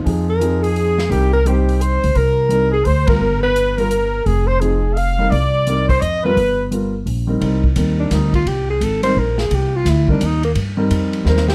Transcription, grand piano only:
X:1
M:3/4
L:1/8
Q:"Swing" 1/4=172
K:Cm
V:1 name="Grand piano"
[F,CEA] z [F,CEA]3 z | [G,CEB] z [G,CEc]3 z | z2 [G,CEB] z2 [G,=B,F_B] | z3 [G,=B,F^A] z2 |
z2 [F,CEA] z2 [G,CEB] | z2 [G,CEB] z2 [G,=B,F^A] | z2 [G,=B,F^A] z2 [G,CEA] | [G,CEB] z [G,CEB]2 [G,CEB] z |
z3 [G,CEB] z2 | z3 [G,CEB] z2 | z [G,CEB]3 [G,CEc] z |]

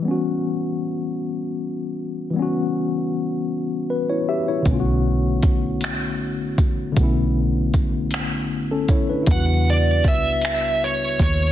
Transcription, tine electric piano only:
X:1
M:6/8
L:1/16
Q:3/8=52
K:Edor
V:1 name="Tine electric piano"
z12 | z8 B [Ec] [Ge] [Ec]- | [Ec] z8 z3 | z8 z [CA] [Ec] [DB]- |
[DB] z8 z3 |]
V:2 name="Tine electric piano"
[E,G,B,CF]12 | [E,G,B,CF]12 | [D,A,B,C=F^F]12 | [D,A,B,CE]12 |
[C,G,B,EF]12 |]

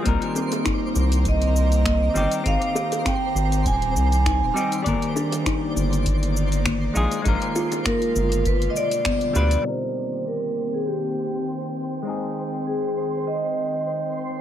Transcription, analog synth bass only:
X:1
M:4/4
L:1/16
Q:"Swing 16ths" 1/4=100
K:Cm
V:1 name="Analog synth bass" clef=bass
C,, z4 z C,,6- C,, z G,,, z | A,,, z4 z A,,,2 E,,,2 C,,3 E,,, z2 | G,,, z4 z G,,,6- G,,, z B,,, z | B,,, z4 z G,,,3 z4 z D,, z |
z16 | z16 |]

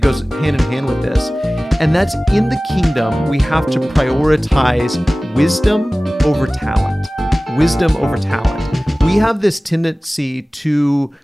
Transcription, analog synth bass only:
X:1
M:4/4
L:1/16
Q:1/4=107
K:Gm
V:1 name="Analog synth bass" clef=bass
F,,,3 G,,, z2 B,,,2 z2 B,,,2 z F,,, F,,, G,,, | C,,3 D,, z2 E,,2 z C,, C,2 z C,, G,,, A,,, | D,,3 F,, z2 ^F,,2 z2 F,,2 z D,, C,, D,, | G,,,3 G,,, z2 B,,,2 z G,,, G,,2 z G,,, C,, D,, |
G,,,2 z12 z2 |]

